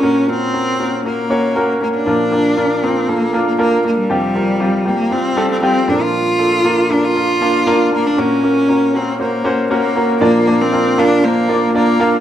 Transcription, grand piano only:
<<
  \new Staff \with { instrumentName = "Grand piano" } { \time 4/4 \key bes \major \tempo 4 = 118 <bes des' ges' bes'>8 <bes des' ges' bes'>8 <bes des' ges' bes'>8 <bes des' ges' bes'>8 <bes des' ges' bes'>8 <bes des' ges' des''>8 <bes des' ges' bes'>8 <bes des' ges' bes'>8 | <bes d' f' bes'>8 <bes d' f' bes'>8 <bes d' f' bes'>8 <bes d' f' bes'>8 <bes d' f' a'>8 <bes d' f' bes'>8 <bes d' f' bes'>8 <bes d' f' bes'>8 | <g c' f' g'>8 <g c' f' bes'>8 <g c' f' g'>8 <g c' f' g'>8 <g c' f' g'>8 <g c' f' a'>8 <g c' f' g'>8 <bes d' f' a' bes'>8~ | <bes d' f' a' bes'>8 <bes d' f' a'>8 <bes d' f' bes'>8 <bes d' f' bes'>8 <bes d' f' bes'>8 <bes d' f' bes'>8 <bes d' f' bes'>8 <bes d' f' bes'>8 |
<bes des' ges' bes'>8 <bes des' ges' bes'>8 <bes des' ges' bes'>8 <bes des' ges' bes'>8 <bes des' ges' c''>8 <bes des' ges' c''>8 <bes des' ges' bes'>8 <bes des' ges' bes'>8 | <bes d' f' bes' d''>8 <bes d' f' bes' d''>8 <bes d' f' bes' d''>8 <bes d' f' bes' f''>8 <bes d' f' bes' c''>8 <bes d' f' bes' d''>8 <bes d' f' bes' d''>8 <bes d' f' bes' f''>8 | }
  \new Staff \with { instrumentName = "Grand piano" } { \clef bass \time 4/4 \key bes \major bes,1 | <bes, f>1 | <f, c>2.~ <f, c>8 <bes, f>8~ | <bes, f>2.~ <bes, f>8 r8 |
bes,1 | <bes, f>1 | }
>>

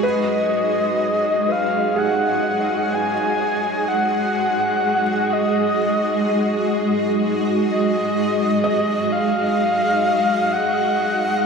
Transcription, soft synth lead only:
\new Staff \with { instrumentName = "Soft synth lead" } { \time 4/4 \key b \lydian \tempo 4 = 63 dis''4. eis''8 fis''4 gis''4 | fis''4. dis''2 r8 | dis''4. eis''4. fis''4 | }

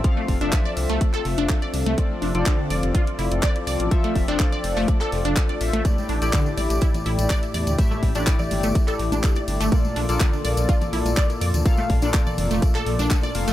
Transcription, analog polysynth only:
\new Staff \with { instrumentName = "Analog polysynth" } { \time 4/4 \key f \major \tempo 4 = 124 <f c' f' a' f''>8. <f c' f' a' e''>2.~ <f c' f' a' e''>16 | <f c' f' a' d''>8. <f c' f' a' d''>2.~ <f c' f' a' d''>16 | <f c' f' a' e''>8. <f c' f' a' d''>2~ <f c' f' a' d''>8. <c' f' a' e''>8 | <a, a e' g' d''>8. <a, a e' g' d''>2.~ <a, a e' g' d''>16 |
<a, a e' g' e''>8. <a, a e' g' d''>2.~ <a, a e' g' d''>16 | <bes, bes f' a' d''>8. <bes, bes f' a' d''>2.~ <bes, bes f' a' d''>16 | <bes, bes f' a' f''>8. <bes, bes f' a' d''>2~ <bes, bes f' a' d''>8. <bes f' a' f''>8 | }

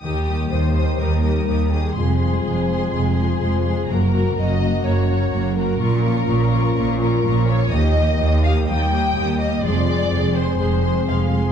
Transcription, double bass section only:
\new Staff \with { instrumentName = "Double bass section" } { \clef bass \time 4/4 \key f \dorian \tempo 4 = 125 ees,4 ees,4 ees,4 ees,4 | f,,4 f,,4 f,,4 f,,4 | ges,,4 ges,,4 ges,,4 ges,,4 | bes,,4 bes,,4 bes,,4 bes,,4 |
ees,4 ees,4 ees,4 ees,4 | f,,4 f,,4 f,,4 f,,4 | }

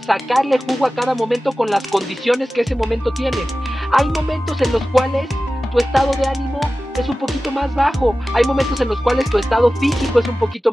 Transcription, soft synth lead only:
\new Staff \with { instrumentName = "Soft synth lead" } { \time 4/4 \key c \minor \tempo 4 = 91 r1 | r8 d'''4. ees'''16 c'''8. bes''16 c'''8. | c'''16 bes''16 g''2. r8 | r8 d'''4. ees'''16 c'''8. bes''16 c'''8. | }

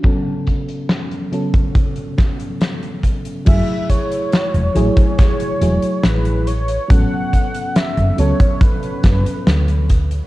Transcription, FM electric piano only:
\new Staff \with { instrumentName = "FM electric piano" } { \time 4/4 \key a \major \tempo 4 = 70 <cis fis b cis' a'>4. <cis fis b cis' a'>2~ <cis fis b cis' a'>8 | <fis a e' gis'>4. <fis a e' gis'>8 r8 <fis a e' gis'>4 r8 | <fis b cis' a'>4. <fis b cis' a'>2 r8 | }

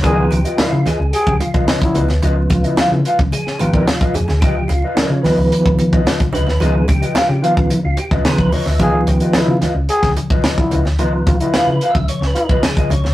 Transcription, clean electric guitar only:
\new Staff \with { instrumentName = "Clean electric guitar" } { \time 4/4 \key des \mixolydian \tempo 4 = 110 <f' ces'' ees''>16 r8 <f' ces'' ees''>16 <f' ces'' ees''>16 r16 <f' ces'' ees''>16 r4 <f' ces'' ees''>16 <f' ces'' ees''>16 r16 <f' ces'' ees''>16 r16 | <f' ces'' ees''>16 r8 <f' ces'' ees''>16 <f' ces'' f''>16 r16 <f' ces'' f''>16 r4 <f' ces'' ees''>16 r16 <f' ces'' ees''>16 r8 | <f' ces'' ees''>16 r8 <f' ces'' ees''>16 <f' ces'' ees''>16 r16 <f' ces'' ees''>16 r4 <f' ces'' ees''>16 <f' ces'' ees''>16 r16 <f' ces'' ees''>16 r16 | <f' ces'' ees''>16 r8 <f' ces'' ees''>16 <f' ces'' f''>16 r16 <f' ces'' f''>16 r4 <f' ces'' ees''>16 r8 <f' ces'' ees''>16 <f' ces'' ees''>16 |
<f' ces'' ees''>16 r8 <f' ces'' ees''>16 <f' ces'' ees''>16 r16 <f' ces'' ees''>16 r4 <f' ces'' ees''>16 <f' ces'' ees''>16 r16 <f' ces'' ees''>16 r16 | <f' ces'' ees''>16 r8 <f' ces'' ees''>16 <f' ces'' f''>16 r16 <f' ces'' f''>16 r4 <f' ces'' ees''>16 r16 <f' ces'' ees''>16 r8 | }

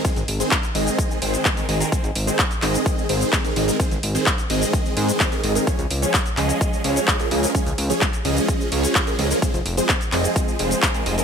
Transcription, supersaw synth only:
\new Staff \with { instrumentName = "Supersaw synth" } { \time 4/4 \key aes \major \tempo 4 = 128 <ees aes c' aes' c''>16 r8 <ees aes c' aes' c''>16 r8 <ees aes c' aes' ees''>4 <ees aes c' aes' c''>8. <ees aes c' aes' bes'>16 <ees aes c' aes' ees''>16 <ees aes c' aes' bes'>16 | r8. <ees aes c' aes' c''>16 r8 <ees aes c' aes' ees''>4 <ees aes c' aes' c''>8. <ees aes c' aes' bes'>16 <ees aes c' aes' ees''>16 <ees aes c' aes' bes'>16 | <ees aes c' aes' c''>16 r8 <ees aes c' aes' c''>16 r8 <ees aes c' aes' ees''>4 <ees aes c' aes' c''>8. <ees aes c' aes' bes'>16 <ees aes c' aes' ees''>16 <ees aes c' aes' bes'>16 | <f des' des''>16 r8 <f aes des' aes' des''>16 r8 <f aes des' aes' ees''>4 <f aes des' aes' des''>8. <f aes des' aes' bes'>16 <f aes des' aes' ees''>16 <f aes des' aes' bes'>16 |
<f aes des' aes' des''>16 r8 <f aes des' aes' des''>16 r8 <f aes des' aes' ees''>4 <f aes des' aes' des''>8. <f aes des' aes' bes'>16 <f aes des' aes' ees''>16 <f aes des' aes' bes'>16 | <f aes aes'>16 r8 <f aes c' aes' c''>16 r8 <f aes c' aes' ees''>4 <f aes c' aes' c''>8. <f aes c' aes' bes'>16 <f aes c' aes' ees''>16 <f aes c' aes' bes'>16 | }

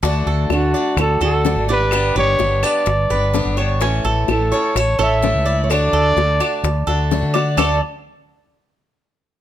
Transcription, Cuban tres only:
\new Staff \with { instrumentName = "Cuban tres" } { \time 4/4 \key d \major \tempo 4 = 127 d'8 a'4 d''4 a'4 d''8~ | d''8 b'4 d'4 b'4 cis''8 | cis'8 a'4 cis''4 a'4 d''8~ | d''8 a'4 d'4 a'4 d''8 |
<d' a' d''>8 r2. r8 | }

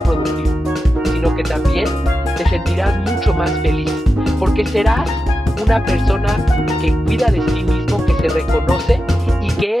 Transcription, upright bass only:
\new Staff \with { instrumentName = "Upright bass" } { \clef bass \time 4/4 \key ees \dorian \tempo 4 = 149 ees,2 bes,,16 r16 bes,,4. | des,2 f,16 r16 f,4. | ees,2 aes,,16 r16 ees,4. | des,2 aes,,16 r16 aes,,4. |
ees,2 bes,,16 r16 bes,,4. | des,2 f,16 r16 f,4. | }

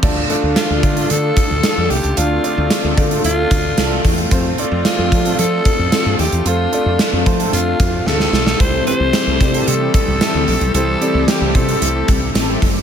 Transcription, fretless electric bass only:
\new Staff \with { instrumentName = "Fretless electric bass" } { \clef bass \time 4/4 \key d \minor \tempo 4 = 112 d,8 r16 d,16 r16 d,16 d8 d8 r16 d,16 r16 f,16 c,16 cis,16 | d,8 r16 d,16 r16 d,16 d8 d,8 d,8 c,8 e,8 | f,8 r16 f,16 r16 f,16 f8 f8 r16 f,16 r16 g,16 ees,16 e,16 | f,8 r16 f,16 r16 f,16 f8 f,8 f,8 d,8 b,,8 |
c,8 r16 c,16 r16 c,16 c8 c8 r16 c,16 r16 d,16 bes,,16 b,,16 | c,8 r16 c,16 r16 c,16 c8 c,8 c,8 a,,8 fis,,8 | }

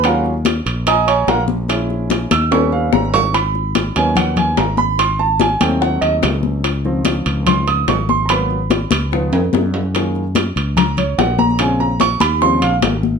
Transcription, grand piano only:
<<
  \new Staff \with { instrumentName = "Grand piano" } { \time 4/4 \key aes \dorian \tempo 4 = 146 <bes' f'' ges'' bes''>8 r4. <ees'' aes'' bes'' ees'''>8 <des'' aes'' bes'' des'''>8 <bes' f'' ges'' bes''>8 r8 | r4. fes'''8 des'''8 f''8 bes''8 des'''8 | ces'''4. aes''8 ges''8 aes''8 bes''8 ces'''8 | c'''8 a''8 aes''8 g''8 ges''8 ees''8 r4 |
r2 c'''8 ees'''8 des'''8 c'''8 | <bes'' ces'''>2. r4 | r2 bes''8 des''8 ges''8 bes''8 | aes''8 bes''8 des'''8 ces'''8 c'''8 f''8 r4 | }
  \new Staff \with { instrumentName = "Grand piano" } { \clef bass \time 4/4 \key aes \dorian <ges aes des' f'>8 r2. r8 | <aes des' fes'>4. r8 <g ces' des'>2 | r4. <ges bes ces' des'>4. r4 | r4. <ges a c'>2~ <ges a c'>8 |
r8 <ees f c'>2.~ <ees f c'>8 | <ges bes ces'>8 r4. <ees f ces'>8 r4. | <ees aes bes>8 r2. r8 | <des aes c'>8 r4. <des f g c'>8 r4. | }
>>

